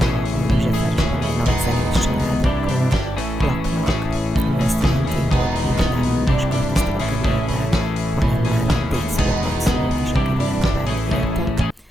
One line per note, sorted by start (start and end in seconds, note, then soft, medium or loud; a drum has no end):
0.01 0.47 A1 medium
0.01 0.97 A2 medium
0.01 0.98 E3 medium
0.01 0.75 A3 medium
0.01 0.74 C#4 loud
0.01 0.51 E4 medium
0.01 0.72 G#4 loud
0.01 kick loud
0.01 snare loud
0.01 clap medium
0.25 open hi-hat medium
0.49 0.95 A1 medium
0.49 0.98 A2 medium
0.49 0.97 E3 medium
0.49 0.74 C#4 loud
0.49 0.74 E4 medium
0.49 kick loud
0.73 0.97 A3 medium
0.73 0.98 C#4 medium
0.73 1.00 E4 medium
0.73 0.99 G#4 medium
0.73 open hi-hat medium
0.98 1.44 D#2 medium
0.98 1.47 E3 medium
0.98 1.23 A3 medium
0.98 1.22 C#4 medium
0.98 1.21 E4 medium
0.98 1.20 G#4 medium
0.98 kick loud
0.98 snare loud
0.98 clap medium
1.21 1.45 G#3 medium
1.21 1.45 A3 medium
1.21 1.45 C#4 medium
1.21 1.48 E4 medium
1.21 1.44 G#4 medium
1.21 open hi-hat medium
1.46 1.92 E1 loud
1.46 1.94 E2 medium
1.46 1.94 B2 loud
1.46 1.95 D#3 medium
1.46 1.96 G#3 loud
1.46 1.96 B3 loud
1.46 1.70 D#4 medium
1.46 1.97 G#4 loud
1.46 kick loud
1.46 crash medium
1.71 1.95 G#3 medium
1.71 1.96 B3 medium
1.71 1.96 D#4 medium
1.71 open hi-hat medium
1.95 2.18 E1 medium
1.95 2.42 E2 medium
1.95 2.42 B2 medium
1.95 2.42 D#3 medium
1.95 2.42 G#3 loud
1.95 2.42 B3 loud
1.95 2.43 D#4 medium
1.95 2.43 G#4 loud
1.95 kick loud
1.95 snare loud
1.95 clap medium
2.20 2.42 C#2 medium
2.20 open hi-hat medium
2.44 2.66 C2 medium
2.44 2.92 C3 medium
2.44 2.90 E3 medium
2.44 2.68 G3 medium
2.44 2.67 D4 loud
2.44 2.68 E4 loud
2.44 2.65 G4 medium
2.44 kick loud
2.67 2.91 G2 medium
2.67 2.91 G3 medium
2.67 2.91 D4 medium
2.67 2.93 E4 medium
2.67 2.92 G4 medium
2.67 open hi-hat medium
2.90 3.15 G1 medium
2.90 3.17 E3 medium
2.90 3.14 G3 medium
2.90 3.14 D4 medium
2.90 3.16 E4 medium
2.90 3.14 G4 medium
2.90 kick loud
2.90 snare loud
2.90 clap medium
3.16 3.39 A1 medium
3.16 3.38 A2 medium
3.16 3.40 E3 medium
3.16 3.40 A3 medium
3.16 3.41 C#4 medium
3.16 3.42 E4 medium
3.16 3.41 G#4 medium
3.16 open hi-hat medium
3.40 3.85 A1 medium
3.40 3.85 A2 medium
3.40 3.86 E3 medium
3.40 3.86 A3 medium
3.40 3.86 C#4 loud
3.40 3.64 E4 medium
3.40 3.87 G#4 loud
3.40 kick loud
3.64 3.88 C#4 medium
3.64 3.90 E4 medium
3.64 open hi-hat medium
3.86 4.34 A1 medium
3.86 4.83 A2 medium
3.86 4.81 E3 medium
3.86 4.60 A3 medium
3.86 4.58 C#4 medium
3.86 4.37 E4 medium
3.86 4.58 G#4 loud
3.86 kick loud
3.86 snare loud
3.86 clap medium
4.12 open hi-hat medium
4.36 4.82 A1 medium
4.36 4.84 A2 medium
4.36 4.83 E3 medium
4.36 4.60 C#4 loud
4.36 4.59 E4 loud
4.36 kick loud
4.59 4.81 A3 medium
4.59 4.82 C#4 medium
4.59 4.85 E4 medium
4.59 4.83 G#4 medium
4.59 open hi-hat medium
4.81 5.30 D#2 medium
4.81 5.30 E3 medium
4.81 5.06 A3 medium
4.81 5.05 C#4 medium
4.81 5.07 E4 medium
4.81 5.03 G#4 medium
4.81 kick loud
4.81 snare loud
4.81 clap medium
5.05 5.30 A3 medium
5.05 5.30 C#4 medium
5.05 5.32 E4 medium
5.05 5.29 G#4 medium
5.05 open hi-hat medium
5.09 5.30 G#3 medium
5.30 5.78 E1 loud
5.30 5.76 E2 medium
5.30 5.77 B2 medium
5.30 5.77 D#3 loud
5.30 5.77 G#3 loud
5.30 5.77 B3 loud
5.30 5.54 D#4 loud
5.30 5.78 G#4 loud
5.30 kick loud
5.30 crash medium
5.55 5.79 G#3 medium
5.55 5.79 B3 medium
5.55 5.80 D#4 medium
5.55 open hi-hat medium
5.77 6.02 E1 medium
5.77 6.25 E2 medium
5.77 6.26 B2 medium
5.77 6.26 D#3 loud
5.77 6.26 G#3 medium
5.77 6.26 B3 loud
5.77 6.27 G#4 loud
5.77 kick loud
5.77 snare loud
5.77 clap medium
5.81 6.28 D#4 medium
6.03 6.27 B1 medium
6.03 open hi-hat medium
6.27 6.51 C2 medium
6.27 6.76 C3 medium
6.27 6.75 E3 medium
6.27 6.52 G3 medium
6.27 6.51 D4 loud
6.27 6.51 E4 medium
6.27 6.50 G4 medium
6.27 kick loud
6.51 6.75 G2 medium
6.51 6.75 G3 medium
6.51 6.75 D4 medium
6.51 6.78 E4 medium
6.51 6.76 G4 medium
6.51 open hi-hat medium
6.75 7.00 G1 medium
6.75 7.01 E3 medium
6.75 6.99 G3 medium
6.75 6.99 D4 medium
6.75 7.00 E4 medium
6.75 6.99 G4 medium
6.75 kick loud
6.75 snare loud
6.75 clap loud
6.99 7.24 A1 medium
6.99 7.22 A2 medium
6.99 7.23 E3 medium
6.99 7.23 A3 medium
6.99 7.24 C#4 medium
6.99 7.25 E4 medium
6.99 7.23 G#4 medium
6.99 open hi-hat medium
7.23 7.71 A1 loud
7.23 7.71 A2 medium
7.23 7.73 E3 medium
7.23 7.72 A3 loud
7.23 7.72 C#4 loud
7.23 7.48 E4 loud
7.23 7.73 G#4 loud
7.23 kick loud
7.48 7.72 C#4 medium
7.48 7.73 E4 medium
7.48 open hi-hat medium
7.72 8.19 A1 medium
7.72 8.69 A2 medium
7.72 8.68 E3 medium
7.72 8.46 A3 medium
7.72 8.45 C#4 medium
7.72 8.23 E4 medium
7.72 8.43 G#4 medium
7.72 kick loud
7.72 snare loud
7.72 clap medium
7.96 open hi-hat medium
8.21 8.68 A1 medium
8.21 8.70 A2 medium
8.21 8.70 E3 medium
8.21 8.46 C#4 medium
8.21 8.46 E4 medium
8.21 kick loud
8.45 8.69 A3 medium
8.45 8.70 C#4 medium
8.45 8.71 E4 medium
8.45 8.71 G#4 medium
8.45 open hi-hat medium
8.69 9.16 D#2 loud
8.69 9.18 E3 medium
8.69 8.94 A3 medium
8.69 8.93 C#4 medium
8.69 8.94 E4 medium
8.69 8.91 G#4 medium
8.69 kick loud
8.69 snare loud
8.69 clap medium
8.92 9.17 A3 medium
8.92 9.17 C#4 medium
8.92 9.20 E4 medium
8.92 9.16 G#4 medium
8.92 open hi-hat medium
8.97 9.18 G#3 medium
9.17 9.65 E1 loud
9.17 9.65 E2 medium
9.17 9.66 B2 medium
9.17 9.66 D#3 medium
9.17 9.66 G#3 loud
9.17 9.67 B3 medium
9.17 9.42 D#4 medium
9.17 9.68 G#4 loud
9.17 kick loud
9.17 crash medium
9.43 9.66 G#3 medium
9.43 9.67 B3 medium
9.43 9.68 D#4 medium
9.43 open hi-hat medium
9.66 9.90 E1 medium
9.66 10.13 E2 medium
9.66 10.13 B2 medium
9.66 10.14 D#3 medium
9.66 10.14 G#3 loud
9.66 10.14 B3 loud
9.66 10.15 D#4 medium
9.66 10.15 G#4 loud
9.66 kick loud
9.66 snare loud
9.66 clap medium
9.91 10.14 C#2 medium
9.91 open hi-hat medium
10.14 10.38 C2 medium
10.14 10.63 C3 medium
10.14 10.64 E3 loud
10.14 10.41 G3 medium
10.14 10.39 D4 loud
10.14 10.38 E4 medium
10.14 10.39 G4 loud
10.14 kick loud
10.38 10.62 G2 medium
10.38 10.63 G3 medium
10.38 10.64 D4 medium
10.38 10.64 E4 medium
10.38 10.65 G4 medium
10.38 open hi-hat medium
10.62 10.88 G1 medium
10.62 10.88 E3 medium
10.62 10.86 G3 medium
10.62 10.87 D4 medium
10.62 10.86 E4 medium
10.62 kick loud
10.62 snare loud
10.62 clap medium
10.66 10.86 G4 medium
10.86 11.11 A1 loud
10.86 11.10 A2 medium
10.86 11.10 E3 medium
10.86 11.11 A3 medium
10.86 11.11 C#4 medium
10.86 11.11 E4 medium
10.86 11.12 G#4 medium
10.86 open hi-hat medium
11.11 11.57 A1 loud
11.11 11.57 A2 loud
11.11 11.58 E3 medium
11.11 11.59 A3 loud
11.11 11.59 C#4 loud
11.11 11.33 E4 loud
11.11 11.60 G#4 loud
11.11 kick loud
11.23 kick medium
11.35 11.59 C#4 medium
11.35 11.60 E4 medium
11.47 kick medium
11.58 11.71 A1 medium
11.58 11.71 A2 medium
11.58 11.71 E3 medium
11.58 11.71 A3 medium
11.58 11.71 C#4 medium
11.58 11.71 E4 medium
11.58 11.71 G#4 loud
11.58 kick medium
11.58 clap medium